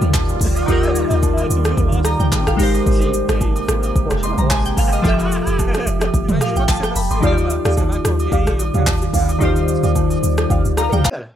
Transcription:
Already playing: synth keys D#3 D#4 F4 G4 D5, ambient pad D#3 G3 F4 D5
0.02 log drum bass D#2, mid tom, shaker
0.14 kick, clap, high agogo, low woodblock, shaker
0.29 shaker
0.41 log drum bass D2, kick, open hi-hat, shaker
0.56 high agogo, shaker
0.66 log drum bass D#2, synth keys D#3 D#4 F4, kick, shaker
0.71 synth keys G4 A#4
0.83 high agogo, shaker
0.95 shaker
1.11 log drum bass D#2, high agogo, shaker
1.23 kick, low woodblock, shaker
1.38 high agogo, shaker
1.50 log drum bass D#2, shaker
1.65 cross-stick, high agogo, shaker
1.77 log drum bass D#2, kick, shaker
1.92 log drum bass D2, shaker
2.05 synth keys A#5, cross-stick, high agogo, shaker
2.20 log drum bass D2, synth keys G5, mid tom, shaker
2.32 kick, clap, high agogo, low woodblock, shaker
2.47 log drum bass A#1, synth keys F5, cross-stick, shaker
2.57 log drum bass G#1, ambient pad C3 G#3 A#3 G4, synth keys G#3 D#4 G4, kick, open hi-hat, shaker
2.61 synth keys A#4 C5
2.74 high agogo, shaker
2.86 log drum bass G#1, kick, shaker
3.02 high agogo, shaker
3.14 shaker
3.29 log drum bass G#1, cross-stick, high agogo, shaker
3.41 kick, low woodblock, shaker
3.56 high agogo, shaker
3.68 log drum bass G#1, cross-stick, shaker
3.83 high agogo, shaker
3.96 log drum bass G1, kick, shaker
4.10 log drum bass F1, cross-stick, shaker
4.23 synth keys C6, high agogo, shaker
4.38 log drum bass A#1, synth keys A#5, mid tom, shaker
4.50 synth keys G#5, kick, clap, high agogo, low woodblock, shaker
4.65 synth keys G5, shaker
4.77 log drum bass G#1, synth keys F5, kick, open hi-hat, shaker
4.92 synth keys D#5, high agogo, shaker
5.02 log drum bass F1, synth keys F3 F4 G4, ambient pad F3 A3 E5, kick, shaker
5.07 synth keys A4 E5
5.20 high agogo, shaker
5.32 shaker
5.47 log drum bass F1, high agogo, shaker
5.59 kick, low woodblock, shaker
5.74 cross-stick, high agogo, shaker
5.86 log drum bass F1, shaker
6.01 cross-stick, high agogo, shaker
6.14 log drum bass G1, kick, shaker
6.29 log drum bass F1, mid tom, shaker
6.41 synth keys F5, cross-stick, high agogo, shaker
6.56 log drum bass A1, synth keys G5, shaker
6.68 log drum bass G1, synth keys A5, kick, clap, high agogo, low woodblock, shaker
6.83 synth keys G5, cross-stick, shaker
6.96 log drum bass F1, synth keys B5, open hi-hat, shaker
7.11 log drum bass G1, synth keys C6, high agogo, shaker
7.20 log drum bass D#2, synth keys D#3 D#4 F4, ambient pad D#3 G3 F4 D5, synth stab G4 D5 F5, kick, shaker
7.25 synth keys G4 D5
7.38 high agogo, shaker
7.50 shaker
7.65 log drum bass D#2, synth stab G4 D5 F5, cross-stick, high agogo, shaker
7.77 kick, low woodblock, shaker
7.92 high agogo, shaker
8.05 log drum bass D#2, cross-stick, shaker
8.19 high agogo, shaker
8.32 log drum bass D2, synth stab G4 D5 F5, kick, shaker
8.47 log drum bass A#1, cross-stick, shaker
8.59 high agogo, shaker
8.74 log drum bass D#2, synth stab G4 D5 F5, mid tom, shaker
8.87 kick, clap, high agogo, low woodblock, shaker
9.02 shaker
9.13 log drum bass D2, synth stab G4 D5 F5, kick, open hi-hat, shaker
9.29 high agogo, shaker
9.39 log drum bass D#2, synth keys D#3 D#4 F4, synth stab G4 D5 F5, kick, shaker
9.43 synth keys G4 C5
9.56 high agogo, shaker
9.68 shaker
9.83 log drum bass D#2, synth stab G4 D5 F5, high agogo, shaker
9.95 kick, low woodblock, shaker
10.10 high agogo, shaker
10.23 log drum bass D#2, shaker
10.38 cross-stick, high agogo, shaker
10.50 log drum bass D#2, synth stab G4 D5 F5, kick, shaker
10.65 log drum bass D2, shaker
10.77 synth keys F5 A#5, cross-stick, high agogo, shaker
10.92 log drum bass D2, synth stab G4 D5 F5, synth keys G5, mid tom, shaker
11.05 synth keys F5 A#5, kick, clap, high agogo, low woodblock, shaker

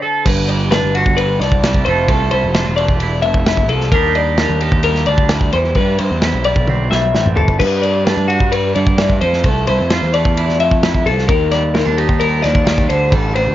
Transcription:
Already playing: clean electric guitar D3 G3 C4 E4
0.02 clean electric guitar A4
0.25 picked electric bass G1, clean electric guitar G2 B4, kick, crash
0.48 clean electric guitar G3 D5, ride
0.71 clean electric guitar D4 B4, snare, ride
0.83 picked electric bass G1
0.95 clean electric guitar F#4, ride
1.06 picked electric bass G1, kick
1.17 clean electric guitar G3 B4, ride
1.39 picked electric bass C2, clean electric guitar D4 D5, snare, ride
1.52 kick
1.63 clean electric guitar G3, snare, ride
1.74 kick
1.85 picked electric bass F1, clean electric guitar F3 A3 E4 F4 A4 C5, ride
2.08 picked electric bass C2, clean electric guitar A3 A4, kick, ride
2.31 picked electric bass C2, clean electric guitar E4 C5, ride
2.44 picked electric bass F1
2.55 clean electric guitar D4, snare, ride
2.66 picked electric bass E1, clean electric guitar F4
2.76 clean electric guitar A3 D5, ride
2.88 picked electric bass E1, kick
3.00 clean electric guitar E4, ride
3.22 picked electric bass F1, clean electric guitar A3 E5, ride
3.34 kick
3.46 clean electric guitar E4, snare, ride
3.57 kick
3.69 picked electric bass C2, clean electric guitar F3 A4, ride
3.80 snare
3.92 picked electric bass D#2, clean electric guitar G3 D4 D#4 G4 A#4, kick, ride
4.15 clean electric guitar G3 D5, ride
4.38 clean electric guitar D4 A#4, snare, ride
4.50 picked electric bass D#2
4.61 clean electric guitar D#4 G4, ride
4.72 picked electric bass D#2, kick
4.83 clean electric guitar G3 A#4, ride
4.95 snare
5.06 picked electric bass D2, clean electric guitar D4 D5, ride
5.18 kick
5.29 clean electric guitar G3, snare, ride
5.41 kick
5.53 picked electric bass E2, clean electric guitar E3 C5, ride
5.64 snare
5.75 picked electric bass G2, clean electric guitar G3 B4, kick, ride
5.99 picked electric bass G2, clean electric guitar C4 C5, ride
6.11 picked electric bass E2
6.22 clean electric guitar E4, snare, ride
6.34 picked electric bass B1
6.44 clean electric guitar G3 D5, ride
6.56 picked electric bass B1, kick
6.67 clean electric guitar C4, high tom
6.91 picked electric bass B1, clean electric guitar G3 E5, snare
7.15 picked electric bass A1, clean electric guitar C4, snare
7.26 mid tom
7.35 picked electric bass G1, clean electric guitar E3 A4, floor tom
7.48 kick
7.59 clean electric guitar G2 B4, picked electric bass G2, kick, crash
7.82 clean electric guitar G3 D5, ride
8.05 clean electric guitar D4 B4, snare, ride
8.17 picked electric bass G2
8.28 clean electric guitar F#4, ride
8.41 picked electric bass G2, kick
8.52 clean electric guitar G3 B4, ride
8.75 picked electric bass G2, clean electric guitar D3 D5, ride
8.86 kick
8.97 clean electric guitar E3, snare, ride
9.09 kick
9.21 picked electric bass F2, clean electric guitar F3 C5, ride
9.33 snare
9.44 picked electric bass C2, clean electric guitar A3 A4, kick, ride
9.67 picked electric bass C2, clean electric guitar E4 C5, ride
9.80 picked electric bass F2
9.90 clean electric guitar F4, snare, ride
10.03 picked electric bass E2
10.13 clean electric guitar A3 D5, ride
10.25 picked electric bass E2, kick
10.37 clean electric guitar E4, ride
10.49 snare
10.59 picked electric bass F2, clean electric guitar A3 E5, ride
10.71 kick
10.83 clean electric guitar E4, snare, ride
10.94 kick
11.06 picked electric bass C2, clean electric guitar F3 A4, ride
11.18 snare
11.28 picked electric bass D#2, clean electric guitar D#3 A#4, kick, ride
11.51 clean electric guitar G3 D5, snare, ride
11.74 clean electric guitar C4 A#4, snare, ride
11.85 picked electric bass D#2, clean electric guitar D4
11.97 clean electric guitar D#4 G4, ride
12.09 picked electric bass D#2, kick
12.20 clean electric guitar G3 A#4, ride
12.41 picked electric bass D#2, clean electric guitar F3 D5, snare, ride
12.55 kick
12.65 clean electric guitar D#3, snare, ride
12.78 kick
12.88 picked electric bass D2, clean electric guitar D3 C5, ride
13.11 picked electric bass A1, clean electric guitar G3 A4, kick, ride
13.34 picked electric bass A1, clean electric guitar C4 C5, ride
13.47 picked electric bass D2

